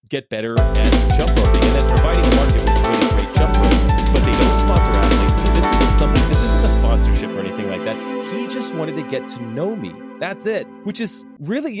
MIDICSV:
0, 0, Header, 1, 6, 480
1, 0, Start_track
1, 0, Tempo, 348837
1, 793, Time_signature, 4, 2, 24, 8
1, 15641, End_track
2, 0, Start_track
2, 0, Title_t, "Synth pluck"
2, 0, Program_c, 0, 84
2, 793, Note_on_c, 0, 76, 86
2, 1277, Note_on_c, 0, 79, 94
2, 1287, Note_off_c, 0, 76, 0
2, 1521, Note_on_c, 0, 78, 91
2, 1522, Note_off_c, 0, 79, 0
2, 1758, Note_on_c, 0, 76, 89
2, 1764, Note_off_c, 0, 78, 0
2, 2623, Note_on_c, 0, 81, 79
2, 2650, Note_off_c, 0, 76, 0
2, 2714, Note_off_c, 0, 81, 0
2, 2720, Note_on_c, 0, 79, 101
2, 3678, Note_on_c, 0, 81, 110
2, 3705, Note_off_c, 0, 79, 0
2, 4636, Note_on_c, 0, 78, 96
2, 4664, Note_off_c, 0, 81, 0
2, 4877, Note_on_c, 0, 79, 108
2, 4882, Note_off_c, 0, 78, 0
2, 5356, Note_on_c, 0, 81, 100
2, 5369, Note_off_c, 0, 79, 0
2, 6739, Note_off_c, 0, 81, 0
2, 15641, End_track
3, 0, Start_track
3, 0, Title_t, "Ambient pad"
3, 0, Program_c, 1, 92
3, 791, Note_on_c, 1, 67, 75
3, 793, Note_on_c, 1, 60, 82
3, 794, Note_on_c, 1, 71, 92
3, 4356, Note_off_c, 1, 67, 0
3, 4357, Note_off_c, 1, 60, 0
3, 4358, Note_off_c, 1, 71, 0
3, 4390, Note_on_c, 1, 52, 89
3, 4391, Note_on_c, 1, 64, 91
3, 4392, Note_on_c, 1, 57, 78
3, 4393, Note_on_c, 1, 62, 79
3, 8431, Note_off_c, 1, 52, 0
3, 8431, Note_off_c, 1, 64, 0
3, 8432, Note_off_c, 1, 57, 0
3, 8432, Note_off_c, 1, 62, 0
3, 8471, Note_on_c, 1, 60, 78
3, 8471, Note_on_c, 1, 67, 72
3, 8471, Note_on_c, 1, 71, 89
3, 13358, Note_off_c, 1, 60, 0
3, 13358, Note_off_c, 1, 67, 0
3, 13358, Note_off_c, 1, 71, 0
3, 15641, End_track
4, 0, Start_track
4, 0, Title_t, "Tine electric piano"
4, 0, Program_c, 2, 4
4, 771, Note_on_c, 2, 57, 90
4, 783, Note_on_c, 2, 60, 78
4, 795, Note_on_c, 2, 67, 82
4, 809, Note_on_c, 2, 71, 97
4, 1042, Control_c, 2, 64, 127
4, 1954, Note_off_c, 2, 57, 0
4, 1961, Note_off_c, 2, 60, 0
4, 1967, Note_off_c, 2, 67, 0
4, 1974, Note_off_c, 2, 71, 0
4, 1974, Note_on_c, 2, 57, 91
4, 1986, Note_on_c, 2, 60, 83
4, 1997, Note_on_c, 2, 67, 86
4, 2010, Note_on_c, 2, 69, 100
4, 2671, Note_off_c, 2, 57, 0
4, 2682, Note_off_c, 2, 60, 0
4, 2687, Note_on_c, 2, 57, 90
4, 2688, Note_off_c, 2, 67, 0
4, 2694, Note_off_c, 2, 69, 0
4, 2700, Note_on_c, 2, 60, 85
4, 2713, Note_on_c, 2, 67, 85
4, 2725, Note_on_c, 2, 71, 99
4, 3873, Note_off_c, 2, 57, 0
4, 3879, Note_off_c, 2, 60, 0
4, 3886, Note_off_c, 2, 67, 0
4, 3892, Note_off_c, 2, 71, 0
4, 3897, Note_on_c, 2, 57, 91
4, 3906, Note_on_c, 2, 60, 83
4, 3911, Note_on_c, 2, 67, 82
4, 3917, Note_on_c, 2, 69, 103
4, 4371, Note_off_c, 2, 57, 0
4, 4376, Note_off_c, 2, 60, 0
4, 4378, Note_off_c, 2, 67, 0
4, 4381, Note_off_c, 2, 69, 0
4, 4409, Control_c, 2, 64, 0
4, 4609, Note_on_c, 2, 55, 91
4, 4621, Note_on_c, 2, 62, 86
4, 4634, Note_on_c, 2, 54, 87
4, 4646, Note_on_c, 2, 69, 102
4, 4670, Control_c, 2, 64, 127
4, 5794, Note_off_c, 2, 55, 0
4, 5800, Note_off_c, 2, 62, 0
4, 5806, Note_off_c, 2, 54, 0
4, 5810, Note_on_c, 2, 55, 91
4, 5812, Note_off_c, 2, 69, 0
4, 5822, Note_on_c, 2, 62, 83
4, 5835, Note_on_c, 2, 66, 79
4, 5848, Note_on_c, 2, 69, 98
4, 6514, Note_off_c, 2, 55, 0
4, 6520, Note_off_c, 2, 62, 0
4, 6526, Note_off_c, 2, 66, 0
4, 6533, Note_off_c, 2, 69, 0
4, 6533, Note_on_c, 2, 55, 91
4, 6545, Note_on_c, 2, 62, 82
4, 6558, Note_on_c, 2, 66, 83
4, 6571, Note_on_c, 2, 69, 99
4, 7716, Note_off_c, 2, 55, 0
4, 7722, Note_off_c, 2, 62, 0
4, 7728, Note_off_c, 2, 66, 0
4, 7732, Note_on_c, 2, 55, 86
4, 7735, Note_off_c, 2, 69, 0
4, 7745, Note_on_c, 2, 62, 80
4, 7757, Note_on_c, 2, 66, 86
4, 7770, Note_on_c, 2, 69, 101
4, 8435, Note_off_c, 2, 55, 0
4, 8441, Note_off_c, 2, 62, 0
4, 8444, Note_on_c, 2, 57, 91
4, 8447, Note_off_c, 2, 66, 0
4, 8454, Note_off_c, 2, 69, 0
4, 8462, Note_on_c, 2, 60, 83
4, 8481, Note_on_c, 2, 67, 82
4, 8492, Control_c, 2, 64, 0
4, 8500, Note_on_c, 2, 71, 99
4, 8596, Note_off_c, 2, 57, 0
4, 8606, Note_off_c, 2, 60, 0
4, 8616, Note_off_c, 2, 67, 0
4, 8626, Note_off_c, 2, 71, 0
4, 8684, Note_on_c, 2, 57, 88
4, 8703, Note_on_c, 2, 60, 81
4, 8708, Control_c, 2, 64, 127
4, 8721, Note_on_c, 2, 67, 77
4, 8740, Note_on_c, 2, 71, 96
4, 14308, Note_off_c, 2, 57, 0
4, 14317, Note_off_c, 2, 60, 0
4, 14326, Note_off_c, 2, 67, 0
4, 14335, Note_off_c, 2, 71, 0
4, 15641, End_track
5, 0, Start_track
5, 0, Title_t, "Sub bass"
5, 0, Program_c, 3, 38
5, 793, Note_on_c, 3, 33, 101
5, 1495, Note_off_c, 3, 33, 0
5, 1513, Note_on_c, 3, 33, 88
5, 1975, Note_off_c, 3, 33, 0
5, 1991, Note_on_c, 3, 33, 83
5, 3414, Note_off_c, 3, 33, 0
5, 3432, Note_on_c, 3, 33, 95
5, 3894, Note_off_c, 3, 33, 0
5, 4631, Note_on_c, 3, 33, 104
5, 5334, Note_off_c, 3, 33, 0
5, 5352, Note_on_c, 3, 33, 91
5, 5814, Note_off_c, 3, 33, 0
5, 5833, Note_on_c, 3, 33, 79
5, 7255, Note_off_c, 3, 33, 0
5, 7273, Note_on_c, 3, 33, 94
5, 7735, Note_off_c, 3, 33, 0
5, 7878, Note_on_c, 3, 31, 96
5, 8454, Note_off_c, 3, 31, 0
5, 8473, Note_on_c, 3, 33, 96
5, 8611, Note_off_c, 3, 33, 0
5, 8712, Note_on_c, 3, 33, 99
5, 9858, Note_off_c, 3, 33, 0
5, 15641, End_track
6, 0, Start_track
6, 0, Title_t, "Drums"
6, 791, Note_on_c, 9, 51, 87
6, 792, Note_on_c, 9, 36, 119
6, 793, Note_on_c, 9, 42, 93
6, 929, Note_off_c, 9, 51, 0
6, 930, Note_off_c, 9, 36, 0
6, 930, Note_off_c, 9, 42, 0
6, 1032, Note_on_c, 9, 51, 68
6, 1033, Note_on_c, 9, 42, 71
6, 1033, Note_on_c, 9, 69, 58
6, 1160, Note_on_c, 9, 38, 37
6, 1170, Note_off_c, 9, 51, 0
6, 1171, Note_off_c, 9, 42, 0
6, 1171, Note_off_c, 9, 69, 0
6, 1271, Note_off_c, 9, 38, 0
6, 1271, Note_on_c, 9, 38, 126
6, 1271, Note_on_c, 9, 51, 91
6, 1273, Note_off_c, 9, 38, 0
6, 1273, Note_on_c, 9, 38, 123
6, 1273, Note_on_c, 9, 42, 94
6, 1409, Note_off_c, 9, 51, 0
6, 1411, Note_off_c, 9, 38, 0
6, 1411, Note_off_c, 9, 42, 0
6, 1511, Note_on_c, 9, 51, 72
6, 1513, Note_on_c, 9, 36, 104
6, 1515, Note_on_c, 9, 42, 73
6, 1515, Note_on_c, 9, 69, 61
6, 1642, Note_on_c, 9, 40, 35
6, 1648, Note_off_c, 9, 51, 0
6, 1650, Note_off_c, 9, 36, 0
6, 1652, Note_off_c, 9, 42, 0
6, 1652, Note_off_c, 9, 69, 0
6, 1753, Note_on_c, 9, 51, 91
6, 1755, Note_on_c, 9, 42, 98
6, 1779, Note_off_c, 9, 40, 0
6, 1879, Note_on_c, 9, 38, 51
6, 1882, Note_on_c, 9, 40, 58
6, 1890, Note_off_c, 9, 51, 0
6, 1893, Note_off_c, 9, 42, 0
6, 1991, Note_on_c, 9, 51, 69
6, 1992, Note_on_c, 9, 36, 61
6, 1996, Note_on_c, 9, 42, 71
6, 1996, Note_on_c, 9, 69, 58
6, 2016, Note_off_c, 9, 38, 0
6, 2019, Note_off_c, 9, 40, 0
6, 2120, Note_on_c, 9, 40, 51
6, 2129, Note_off_c, 9, 51, 0
6, 2130, Note_off_c, 9, 36, 0
6, 2133, Note_off_c, 9, 42, 0
6, 2133, Note_off_c, 9, 69, 0
6, 2230, Note_on_c, 9, 38, 114
6, 2230, Note_on_c, 9, 51, 89
6, 2234, Note_off_c, 9, 38, 0
6, 2234, Note_on_c, 9, 38, 112
6, 2234, Note_on_c, 9, 42, 92
6, 2258, Note_off_c, 9, 40, 0
6, 2357, Note_off_c, 9, 38, 0
6, 2357, Note_on_c, 9, 38, 49
6, 2368, Note_off_c, 9, 51, 0
6, 2372, Note_off_c, 9, 42, 0
6, 2470, Note_on_c, 9, 51, 69
6, 2474, Note_on_c, 9, 42, 70
6, 2474, Note_on_c, 9, 69, 64
6, 2495, Note_off_c, 9, 38, 0
6, 2596, Note_off_c, 9, 51, 0
6, 2596, Note_on_c, 9, 51, 45
6, 2611, Note_off_c, 9, 42, 0
6, 2611, Note_off_c, 9, 69, 0
6, 2709, Note_off_c, 9, 51, 0
6, 2709, Note_on_c, 9, 51, 90
6, 2712, Note_on_c, 9, 36, 126
6, 2714, Note_on_c, 9, 42, 96
6, 2847, Note_off_c, 9, 51, 0
6, 2849, Note_off_c, 9, 36, 0
6, 2852, Note_off_c, 9, 42, 0
6, 2950, Note_on_c, 9, 51, 66
6, 2954, Note_on_c, 9, 42, 68
6, 2954, Note_on_c, 9, 69, 59
6, 3075, Note_on_c, 9, 38, 49
6, 3079, Note_off_c, 9, 38, 0
6, 3079, Note_on_c, 9, 38, 38
6, 3087, Note_off_c, 9, 51, 0
6, 3091, Note_off_c, 9, 42, 0
6, 3091, Note_off_c, 9, 69, 0
6, 3190, Note_off_c, 9, 38, 0
6, 3190, Note_on_c, 9, 38, 123
6, 3190, Note_on_c, 9, 51, 88
6, 3193, Note_off_c, 9, 38, 0
6, 3193, Note_on_c, 9, 38, 121
6, 3193, Note_on_c, 9, 42, 95
6, 3317, Note_off_c, 9, 38, 0
6, 3317, Note_on_c, 9, 38, 60
6, 3327, Note_off_c, 9, 51, 0
6, 3331, Note_off_c, 9, 42, 0
6, 3431, Note_on_c, 9, 36, 106
6, 3431, Note_on_c, 9, 51, 74
6, 3433, Note_on_c, 9, 42, 67
6, 3433, Note_on_c, 9, 69, 57
6, 3454, Note_off_c, 9, 38, 0
6, 3556, Note_on_c, 9, 38, 46
6, 3568, Note_off_c, 9, 51, 0
6, 3569, Note_off_c, 9, 36, 0
6, 3571, Note_off_c, 9, 42, 0
6, 3571, Note_off_c, 9, 69, 0
6, 3671, Note_on_c, 9, 51, 92
6, 3673, Note_on_c, 9, 42, 93
6, 3693, Note_off_c, 9, 38, 0
6, 3796, Note_on_c, 9, 38, 47
6, 3809, Note_off_c, 9, 51, 0
6, 3810, Note_off_c, 9, 42, 0
6, 3911, Note_on_c, 9, 51, 68
6, 3913, Note_on_c, 9, 42, 68
6, 3913, Note_on_c, 9, 69, 56
6, 3934, Note_off_c, 9, 38, 0
6, 4035, Note_off_c, 9, 51, 0
6, 4035, Note_on_c, 9, 51, 45
6, 4039, Note_on_c, 9, 40, 51
6, 4051, Note_off_c, 9, 42, 0
6, 4051, Note_off_c, 9, 69, 0
6, 4149, Note_off_c, 9, 51, 0
6, 4149, Note_on_c, 9, 38, 114
6, 4149, Note_on_c, 9, 51, 89
6, 4151, Note_off_c, 9, 38, 0
6, 4151, Note_on_c, 9, 38, 117
6, 4151, Note_on_c, 9, 42, 91
6, 4177, Note_off_c, 9, 40, 0
6, 4277, Note_on_c, 9, 36, 63
6, 4287, Note_off_c, 9, 51, 0
6, 4289, Note_off_c, 9, 38, 0
6, 4289, Note_off_c, 9, 42, 0
6, 4390, Note_on_c, 9, 51, 72
6, 4393, Note_on_c, 9, 42, 71
6, 4393, Note_on_c, 9, 69, 64
6, 4415, Note_off_c, 9, 36, 0
6, 4528, Note_off_c, 9, 51, 0
6, 4530, Note_off_c, 9, 42, 0
6, 4530, Note_off_c, 9, 69, 0
6, 4631, Note_on_c, 9, 36, 127
6, 4631, Note_on_c, 9, 51, 87
6, 4632, Note_on_c, 9, 42, 85
6, 4769, Note_off_c, 9, 36, 0
6, 4769, Note_off_c, 9, 51, 0
6, 4770, Note_off_c, 9, 42, 0
6, 4871, Note_on_c, 9, 42, 64
6, 4871, Note_on_c, 9, 69, 59
6, 4872, Note_on_c, 9, 51, 72
6, 4997, Note_on_c, 9, 38, 39
6, 5009, Note_off_c, 9, 42, 0
6, 5009, Note_off_c, 9, 69, 0
6, 5010, Note_off_c, 9, 51, 0
6, 5110, Note_off_c, 9, 38, 0
6, 5110, Note_on_c, 9, 38, 125
6, 5110, Note_on_c, 9, 51, 90
6, 5111, Note_off_c, 9, 38, 0
6, 5111, Note_on_c, 9, 38, 127
6, 5111, Note_on_c, 9, 42, 94
6, 5248, Note_off_c, 9, 51, 0
6, 5249, Note_off_c, 9, 38, 0
6, 5249, Note_off_c, 9, 42, 0
6, 5351, Note_on_c, 9, 51, 73
6, 5352, Note_on_c, 9, 36, 108
6, 5353, Note_on_c, 9, 42, 66
6, 5353, Note_on_c, 9, 69, 58
6, 5478, Note_on_c, 9, 40, 35
6, 5489, Note_off_c, 9, 36, 0
6, 5489, Note_off_c, 9, 51, 0
6, 5490, Note_off_c, 9, 42, 0
6, 5490, Note_off_c, 9, 69, 0
6, 5591, Note_on_c, 9, 51, 96
6, 5592, Note_on_c, 9, 42, 91
6, 5616, Note_off_c, 9, 40, 0
6, 5718, Note_on_c, 9, 40, 57
6, 5719, Note_on_c, 9, 38, 51
6, 5728, Note_off_c, 9, 51, 0
6, 5729, Note_off_c, 9, 42, 0
6, 5832, Note_on_c, 9, 36, 68
6, 5833, Note_on_c, 9, 42, 60
6, 5833, Note_on_c, 9, 51, 71
6, 5833, Note_on_c, 9, 69, 57
6, 5856, Note_off_c, 9, 38, 0
6, 5856, Note_off_c, 9, 40, 0
6, 5959, Note_on_c, 9, 40, 51
6, 5970, Note_off_c, 9, 36, 0
6, 5971, Note_off_c, 9, 42, 0
6, 5971, Note_off_c, 9, 51, 0
6, 5971, Note_off_c, 9, 69, 0
6, 6071, Note_on_c, 9, 38, 124
6, 6071, Note_on_c, 9, 42, 89
6, 6072, Note_off_c, 9, 38, 0
6, 6072, Note_on_c, 9, 38, 119
6, 6072, Note_on_c, 9, 51, 90
6, 6097, Note_off_c, 9, 40, 0
6, 6200, Note_off_c, 9, 38, 0
6, 6200, Note_on_c, 9, 38, 50
6, 6209, Note_off_c, 9, 42, 0
6, 6210, Note_off_c, 9, 51, 0
6, 6312, Note_on_c, 9, 42, 70
6, 6312, Note_on_c, 9, 69, 59
6, 6313, Note_on_c, 9, 51, 70
6, 6338, Note_off_c, 9, 38, 0
6, 6439, Note_off_c, 9, 51, 0
6, 6439, Note_on_c, 9, 51, 48
6, 6449, Note_off_c, 9, 42, 0
6, 6449, Note_off_c, 9, 69, 0
6, 6553, Note_on_c, 9, 36, 126
6, 6553, Note_on_c, 9, 42, 92
6, 6554, Note_off_c, 9, 51, 0
6, 6554, Note_on_c, 9, 51, 90
6, 6690, Note_off_c, 9, 42, 0
6, 6691, Note_off_c, 9, 36, 0
6, 6692, Note_off_c, 9, 51, 0
6, 6793, Note_on_c, 9, 42, 63
6, 6793, Note_on_c, 9, 69, 57
6, 6795, Note_on_c, 9, 51, 70
6, 6919, Note_on_c, 9, 38, 38
6, 6920, Note_off_c, 9, 38, 0
6, 6920, Note_on_c, 9, 38, 51
6, 6930, Note_off_c, 9, 42, 0
6, 6930, Note_off_c, 9, 69, 0
6, 6932, Note_off_c, 9, 51, 0
6, 7034, Note_off_c, 9, 38, 0
6, 7034, Note_on_c, 9, 38, 125
6, 7034, Note_on_c, 9, 42, 88
6, 7035, Note_off_c, 9, 38, 0
6, 7035, Note_on_c, 9, 38, 126
6, 7035, Note_on_c, 9, 51, 92
6, 7160, Note_off_c, 9, 38, 0
6, 7160, Note_on_c, 9, 38, 59
6, 7160, Note_on_c, 9, 69, 27
6, 7171, Note_off_c, 9, 42, 0
6, 7173, Note_off_c, 9, 51, 0
6, 7273, Note_off_c, 9, 69, 0
6, 7273, Note_on_c, 9, 36, 109
6, 7273, Note_on_c, 9, 42, 63
6, 7273, Note_on_c, 9, 69, 57
6, 7274, Note_on_c, 9, 51, 71
6, 7298, Note_off_c, 9, 38, 0
6, 7399, Note_on_c, 9, 38, 45
6, 7410, Note_off_c, 9, 36, 0
6, 7410, Note_off_c, 9, 42, 0
6, 7410, Note_off_c, 9, 69, 0
6, 7412, Note_off_c, 9, 51, 0
6, 7512, Note_on_c, 9, 42, 92
6, 7513, Note_on_c, 9, 51, 98
6, 7536, Note_off_c, 9, 38, 0
6, 7639, Note_on_c, 9, 38, 51
6, 7649, Note_off_c, 9, 42, 0
6, 7650, Note_off_c, 9, 51, 0
6, 7752, Note_on_c, 9, 42, 61
6, 7752, Note_on_c, 9, 51, 72
6, 7752, Note_on_c, 9, 69, 57
6, 7776, Note_off_c, 9, 38, 0
6, 7879, Note_off_c, 9, 51, 0
6, 7879, Note_on_c, 9, 40, 49
6, 7879, Note_on_c, 9, 51, 45
6, 7889, Note_off_c, 9, 42, 0
6, 7889, Note_off_c, 9, 69, 0
6, 7992, Note_on_c, 9, 38, 121
6, 7992, Note_on_c, 9, 42, 88
6, 7993, Note_off_c, 9, 38, 0
6, 7993, Note_off_c, 9, 51, 0
6, 7993, Note_on_c, 9, 38, 115
6, 7993, Note_on_c, 9, 51, 89
6, 8017, Note_off_c, 9, 40, 0
6, 8118, Note_on_c, 9, 36, 61
6, 8129, Note_off_c, 9, 42, 0
6, 8131, Note_off_c, 9, 38, 0
6, 8131, Note_off_c, 9, 51, 0
6, 8232, Note_on_c, 9, 42, 64
6, 8232, Note_on_c, 9, 51, 70
6, 8232, Note_on_c, 9, 69, 62
6, 8256, Note_off_c, 9, 36, 0
6, 8369, Note_off_c, 9, 42, 0
6, 8369, Note_off_c, 9, 69, 0
6, 8370, Note_off_c, 9, 51, 0
6, 8470, Note_on_c, 9, 38, 84
6, 8472, Note_on_c, 9, 36, 116
6, 8607, Note_off_c, 9, 38, 0
6, 8610, Note_off_c, 9, 36, 0
6, 8712, Note_on_c, 9, 36, 114
6, 8712, Note_on_c, 9, 49, 88
6, 8849, Note_off_c, 9, 49, 0
6, 8850, Note_off_c, 9, 36, 0
6, 15641, End_track
0, 0, End_of_file